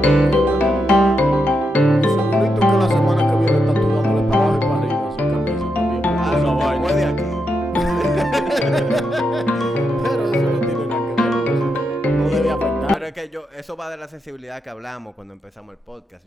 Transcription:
Already playing: C2
0.03 D3 B4 C5
0.18 C4
0.32 G3 G4 B4 C6
0.47 G4
0.61 B3 C4 E5 G5
0.75 E4
0.89 G3 G4 G5 C6
1.04 E4
1.18 D3 C4 C5 B5
1.33 G4
1.46 C4 E4 G5
1.61 G4
1.75 A2 D3 A4 C5
1.90 C4
2.03 G3 G4 A4 C6
2.19 G4
2.33 A3 C4 E5 G5
2.47 E4
2.61 G3 G4 G5 C6
2.76 E4
2.90 D3 C4 C5 A5
3.04 G4
3.19 C4 E4 G5
3.33 G4
3.47 D3 A4 C5
3.61 C4
3.75 G3 G4 A4 C6
3.90 G4
4.04 A3 C4 E5 G5
4.18 E4
4.32 G3 G4 G5 C6
4.47 E4
4.61 D3 C4 C5 A5
4.75 G4
4.89 C4 E4 G5
5.04 G4
5.18 D2 D3 F4 D5
5.33 A4
5.47 F3 C4 C5
5.61 C6
5.75 A3 F4 F5
5.90 C4
6.04 F3 E4 A5
6.18 F4 C6
6.32 D3 E4 D5
6.47 C4 A5
6.61 C4 F4 A5
6.75 E4 F5
6.89 D3 F4 D5
7.04 A4
7.18 F3 C4 C5
7.32 C6
7.47 A3 F4 F5
7.61 C4
7.75 F3 E4 A5
7.90 F4 C6
8.04 D3 E4 D5
8.18 C4 A5
8.32 C4 F4 A5
8.46 E4 F5
8.61 A#2 C#3 A#4 C#5
8.75 C5
8.89 A#3 C4 C5
9.04 C#6
9.18 C4 A#4 A#5
9.33 C4
9.47 A#3 F4 C6
9.61 A#4 C#6
9.75 C#3 F4 C#5
9.89 C4 C6
10.03 C#4 A#4 C6
10.18 F4
10.32 C#3 A#4 C#5
10.47 C5
10.61 A#3 C4 C5
10.75 C#6
10.89 C4 A#4 A#5
11.04 C4
11.18 A#3 F4 C6
11.32 A#4 C#6
11.46 C#3 F4 C#5
11.61 C4 C6
11.75 C#4 A#4 C6
11.89 F4
12.03 C2 D3 G4 C5
12.18 B4
12.32 G3 C4 B4
12.47 C6
12.61 B3 G4 E5
12.75 C4
12.89 G3 E4 G5

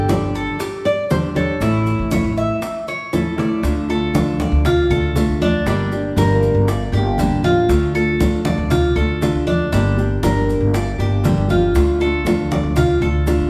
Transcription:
Already playing: G1 A4
0.08 D3 G3 D4 G4 D5, high bongo, high conga, maracas
0.21 G1
0.35 A4, high bongo, high conga, maracas
0.59 G4, muted nylon-string guitar stroke, high bongo, high conga, maracas
0.85 D5, high bongo, high conga, maracas
1.10 D3 G3 D4 G4 C5, high bongo, low bongo, high conga, maracas
1.35 G3 D4 G4 A4 C#5, high bongo, high conga, maracas
1.60 A1 E3 A3 C#4 E4, high bongo, high conga, maracas
1.86 high bongo, high conga, maracas
1.99 A1
2.11 E3 A3 C#4 E4 C#5, high bongo, high conga, maracas
2.23 A1
2.37 E5, high bongo, high conga, maracas
2.62 muted nylon-string guitar stroke, high bongo, high conga, maracas
2.88 C#5, high bongo, high conga, maracas
3.13 E3 A3 C#4 E4 A4, high bongo, high conga, maracas
3.37 A3 C#4 E4 D5, low bongo, maracas
3.63 D2 D3 A3 D4 F4, high bongo, high conga, maracas
3.89 A3 D4 F4 A4, high bongo, high conga, maracas
4.13 D2 D3 A3 D4 F4, high bongo, high conga, maracas
4.40 D5, high bongo, high conga, maracas
4.52 D2
4.65 F4, muted nylon-string guitar stroke, high bongo, high conga, low conga, maracas
4.90 D2 A3 D4 F4 A4, high bongo, high conga, low conga, maracas
5.15 D3 A3 D4 F4, high bongo, low bongo, high conga, maracas
5.28 D2
5.40 A3 D4 F4, high conga, maracas
5.66 G1 D3 G3 A#3 D4 G4, high bongo, high conga, maracas
5.92 A#3 D4 G4, high bongo, high conga, maracas
6.16 G1 D3 G3 A#3 D4 G4 A#4, high bongo, high conga, maracas
6.43 high bongo, high conga, maracas
6.54 G1
6.67 D5, muted nylon-string guitar stroke, high bongo, high conga, maracas
6.92 G1 A#3 D4 G4, high bongo, high conga, maracas
7.18 D3 G3 A#3 D4 G4, high bongo, low bongo, high conga, maracas
7.31 A1
7.44 A#3 D4 F4 G4, high conga, maracas
7.69 D2 D3 A3 D4 F4, high bongo, high conga, maracas
7.94 A3 D4 F4 A4, high bongo, high conga, maracas
8.19 D2 D3 A3 D4 F4, high bongo, high conga, maracas
8.45 D5, high bongo, high conga, maracas
8.57 D2
8.70 F4, muted nylon-string guitar stroke, high bongo, high conga, low conga, maracas
8.95 D2 A3 D4 F4 A4, high bongo, high conga, maracas
9.21 D3 A3 D4 F4, high bongo, low bongo, high conga, maracas
9.34 D2
9.47 A3 D4 F4, high conga, maracas
9.72 G1 D3 G3 A#3 D4 G4, high bongo, high conga, maracas
9.97 A#3 D4 G4, high bongo, high conga, maracas
10.23 G1 D3 G3 A#3 D4 G4 A#4, high bongo, high conga, maracas
10.49 high bongo, high conga, maracas
10.60 G1
10.74 D5, muted nylon-string guitar stroke, high bongo, high conga, maracas
10.98 G1 A#3 D4 G4, high bongo, high conga, maracas
11.23 D3 G3 A#3 D4 G4, high bongo, low bongo, high conga, maracas
11.37 G1
11.49 A#3 D4 F4 G4, high conga, maracas
11.74 D2 D3 A3 D4 F4, high bongo, high conga, maracas
12.00 A3 D4 F4 A4, high bongo, high conga, maracas
12.25 D2 D3 A3 D4 F4, high bongo, high conga, maracas
12.51 D5, high bongo, high conga, maracas
12.63 D2
12.75 F4, muted nylon-string guitar stroke, high bongo, high conga, low conga, maracas
13.01 D2 A3 D4 F4 A4, high bongo, high conga, maracas
13.26 D3 A3 D4 F4, high bongo, low bongo, high conga, maracas
13.39 A1

